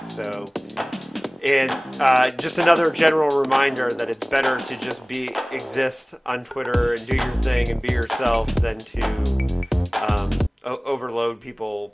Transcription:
0.01 detuned saw bass A1
0.10 open hi-hat
0.24 closed hi-hat
0.33 detuned saw bass D1, closed hi-hat
0.47 closed hi-hat
0.55 detuned saw bass D1, kick, open hi-hat
0.70 closed hi-hat
0.78 clap
0.92 detuned saw bass D1, snare, closed hi-hat
1.01 open hi-hat
1.15 snare, closed hi-hat
1.24 detuned saw bass F1, kick, closed hi-hat
1.47 open hi-hat
1.61 detuned saw bass F1
1.70 clap
1.84 detuned saw bass C2
1.93 open hi-hat
2.07 closed hi-hat
2.16 detuned saw bass F1, closed hi-hat
2.30 closed hi-hat
2.39 detuned saw bass F1, kick, open hi-hat
2.53 closed hi-hat
2.62 clap
2.76 detuned saw bass F1, kick, snare, closed hi-hat
2.85 open hi-hat
2.99 snare, open hi-hat
3.07 detuned saw bass D1, kick, closed hi-hat
3.30 open hi-hat
3.45 detuned saw bass D1, kick
3.53 clap
3.68 detuned saw bass A1
3.76 open hi-hat
3.90 closed hi-hat
3.99 detuned saw bass D1, closed hi-hat
4.13 closed hi-hat
4.22 detuned saw bass D1, kick, open hi-hat
4.36 closed hi-hat
4.45 clap
4.59 detuned saw bass D1, snare, closed hi-hat
4.68 open hi-hat
4.82 snare, closed hi-hat
4.91 detuned saw bass F1, kick, closed hi-hat
5.13 open hi-hat
5.28 detuned saw bass F1, kick
5.36 clap
5.51 detuned saw bass C2
5.59 open hi-hat
5.73 closed hi-hat
6.51 cross-stick
6.65 cross-stick
6.74 detuned saw bass D1, kick, closed hi-hat, crash, shaker
6.88 shaker
6.97 open hi-hat, shaker
7.11 detuned saw bass D1, kick, shaker
7.20 clap, closed hi-hat, shaker
7.34 detuned saw bass A1, shaker
7.43 open hi-hat, shaker
7.57 claves, shaker
7.66 detuned saw bass D1, closed hi-hat, shaker
7.80 shaker
7.88 detuned saw bass D2, kick, open hi-hat, shaker
8.03 closed hi-hat, shaker
8.11 clap, closed hi-hat, shaker
8.25 detuned saw bass D1, snare, closed hi-hat, shaker
8.34 open hi-hat, claves, shaker
8.48 snare, shaker
8.57 detuned saw bass F1, kick, closed hi-hat, shaker
8.71 shaker
8.80 open hi-hat, shaker
8.94 detuned saw bass F1, shaker
9.03 clap, closed hi-hat, shaker
9.17 detuned saw bass C2, shaker
9.26 open hi-hat, shaker
9.40 claves, shaker
9.49 detuned saw bass F1, closed hi-hat, shaker
9.63 claves, shaker
9.72 detuned saw bass F2, kick, open hi-hat, shaker
9.86 closed hi-hat, shaker
9.95 clap, closed hi-hat, shaker
10.09 detuned saw bass F1, kick, snare, closed hi-hat, shaker
10.17 open hi-hat, shaker
10.32 snare, open hi-hat, shaker
10.40 detuned saw bass D1, kick, closed hi-hat, shaker

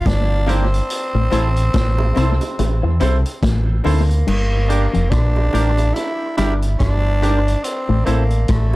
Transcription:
0.06 fingered electric bass G1, clean electric guitar G2, tenor saxophone D4, kick, snare, closed hi-hat
0.47 grand piano A#3 D4 G4 A#4, tenor saxophone C4, clean electric guitar D4 G4 A#4, closed hi-hat, low bongo
0.74 closed hi-hat
0.90 closed hi-hat
1.15 fingered electric bass A1, clean electric guitar A2
1.31 fingered electric bass A1, clean electric guitar A2 E4 A4 C5, grand piano C4 E4 A4 C5, closed hi-hat, high bongo
1.56 closed hi-hat
1.74 fingered electric bass A1, clean electric guitar A2, kick, snare, closed hi-hat
1.98 high bongo
2.15 fingered electric bass C2, clean electric guitar C3 E4 A4 C5, grand piano C4 E4 A4 C5, closed hi-hat, low bongo
2.41 closed hi-hat, high bongo
2.59 fingered electric bass A1, clean electric guitar A2, closed hi-hat, high bongo
2.83 fingered electric bass E2, clean electric guitar E3, muted clean electric guitar stroke
3.00 fingered electric bass C2, clean electric guitar C3 E4 A4 C5, grand piano C4 E4 A4 C5, closed hi-hat, high bongo
3.26 closed hi-hat
3.43 fingered electric bass A1, clean electric guitar A2, kick, snare, closed hi-hat
3.84 fingered electric bass D2, clean electric guitar D3 E4 A4 C5, tenor saxophone A#3, grand piano C4 E4 A4 C5, open hi-hat, low bongo
4.09 muted clean electric guitar stroke, closed hi-hat
4.27 fingered electric bass G1, clean electric guitar G2, crash
4.68 grand piano D4 G4 A#4 D5, clean electric guitar D4 G4 A#4, closed hi-hat
4.94 fingered electric bass F1, clean electric guitar F2, closed hi-hat
5.10 fingered electric bass A#1, clean electric guitar A#2, tenor saxophone D4, kick, cross-stick, closed hi-hat
5.36 high bongo
5.53 fingered electric bass A1, clean electric guitar A2 D4 G4 A#4, grand piano D4 G4 A#4 D5, closed hi-hat, low bongo
5.78 closed hi-hat, high bongo
5.94 tenor saxophone E4, closed hi-hat, high bongo
6.37 fingered electric bass G1, clean electric guitar G2 D4 G4 A#4, grand piano D4 G4 A#4 D5, tenor saxophone E4, closed hi-hat, high bongo
6.62 closed hi-hat
6.79 fingered electric bass G1, clean electric guitar G2, tenor saxophone D4, kick, cross-stick, closed hi-hat
7.22 grand piano D4 G4 A#4 D5, clean electric guitar D4 G4 A#4, closed hi-hat, low bongo
7.48 closed hi-hat
7.64 tenor saxophone C4, closed hi-hat
7.89 fingered electric bass A1, clean electric guitar A2
8.06 fingered electric bass A1, clean electric guitar A2 C4 E4 A4, tenor saxophone A#3, grand piano C4 E4 A4 C5, closed hi-hat
8.30 closed hi-hat
8.48 fingered electric bass A1, clean electric guitar A2, tenor saxophone A3, kick, cross-stick, closed hi-hat

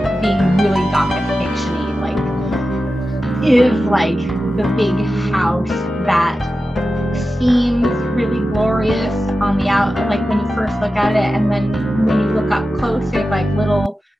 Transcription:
Already playing: grand piano E3 F#3 C4, tonewheel organ A3 D4 F#4 C5, string section D4 F#4 A4 C5
0.00 slap bass F#1, grand piano D#5
0.05 grand piano E5
0.24 grand piano F5
0.38 slap bass G1, grand piano D3 G3 B3, tonewheel organ B3 G4 D5, string section G4 B4 D5
0.59 grand piano G5
0.76 grand piano B5
0.94 grand piano B5
1.09 slap bass B1, grand piano G5
1.29 grand piano D5
1.45 slap bass D2
2.14 slap bass B1, grand piano D3 G3 B3
2.51 slap bass C2, tonewheel organ C3 G3 C4 D#4 G4, grand piano C3 G3 C4 D4 C5
2.58 grand piano D#4
2.87 tonewheel organ D5
3.22 slap bass D2, tonewheel organ C5
3.57 slap bass D#2, grand piano D#3 G3 C#4 D#4 A#4, tonewheel organ F3 G3 C#4 G4 A#4
4.29 slap bass B1
4.63 slap bass C2, grand piano C3 G#3 C4 D#4 C5, tonewheel organ C3 G#3 C4 D#4 G#4
5.34 slap bass D2
5.69 slap bass D#2, tonewheel organ D#3 G#3 C4, grand piano G#3 C4 D#4 A#4
6.05 grand piano D#5
6.39 slap bass E1, grand piano G5
6.75 slap bass F1, tonewheel organ F3 G#3 C4 G4, grand piano G#3 C4 F4 C5
7.12 tonewheel organ D5
7.41 tonewheel organ B4
7.47 slap bass G1, tonewheel organ C5
7.82 slap bass D2, grand piano D3 A3 D4 F#4 B4, tonewheel organ E3 F#3 C4 F#4 A4
7.91 grand piano C5
8.54 slap bass F#1
8.88 slap bass G1, grand piano G2 B3 D4 G4 D5, tonewheel organ D3 G3 B3 D4 G4 B4
9.61 slap bass B1
9.95 slap bass D2, grand piano A#3 D4 G4 F5
10.02 grand piano B3
10.31 grand piano B5
10.49 grand piano G5
10.67 slap bass B1, grand piano F5
11.01 slap bass C2, tonewheel organ C3 G3 C4 D#4 G4, grand piano C3 C4 D#4 G4 D#5
11.39 tonewheel organ D5
11.73 slap bass D2, tonewheel organ C5
12.07 slap bass D2, grand piano D3 C4 D#4 F#4 D5, tonewheel organ F#3 C4 D#4 F#4 A4
12.78 slap bass F#1
13.14 slap bass G1, grand piano G2 B3 D4 G4 D5, tonewheel organ D3 G3 B3 D4 G4

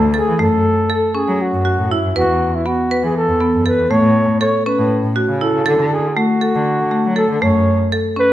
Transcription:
Already playing: cello D2, marimba A3, flugelhorn A4
0.14 flugelhorn G#4, marimba A4
0.28 cello E3
0.39 cello F#2, marimba A3, flugelhorn A4
0.53 cello F#2
0.90 marimba A4
1.15 marimba C#4, flugelhorn G#4
1.28 cello F#3
1.41 flugelhorn F#4
1.53 cello F#2
1.65 marimba F#4
1.78 cello A2
1.91 marimba E4, flugelhorn E4
2.03 cello F#2
2.15 cello E2, flugelhorn F#4, marimba B4
2.28 cello E2
2.55 flugelhorn E4
2.66 marimba B3, flugelhorn F#4
2.91 marimba B4
3.03 cello E3, flugelhorn G#4
3.17 flugelhorn A4
3.28 cello E2
3.40 marimba B3
3.54 cello F#2
3.66 marimba A4, flugelhorn B4
3.78 cello E2
3.90 cello A2, marimba A3, flugelhorn C#5
4.03 cello A2
4.41 marimba A4, flugelhorn C#5
4.66 marimba C#4, flugelhorn B4
4.79 cello A2
5.04 cello A2
5.16 marimba F#4
5.28 cello C#3
5.41 marimba E4, flugelhorn A4
5.54 cello C#3
5.66 cello D3, marimba A4
5.80 cello D3
5.92 flugelhorn G#4
6.16 marimba A3, flugelhorn F#4
6.41 marimba A4
6.55 cello D3
6.80 cello D3
6.91 marimba A3
7.06 cello F#3
7.16 marimba A4, flugelhorn A4
7.30 cello D3
7.42 cello F#2, marimba A3, flugelhorn C#5
7.56 cello F#2
7.92 marimba A4
8.16 marimba C#4, flugelhorn B4

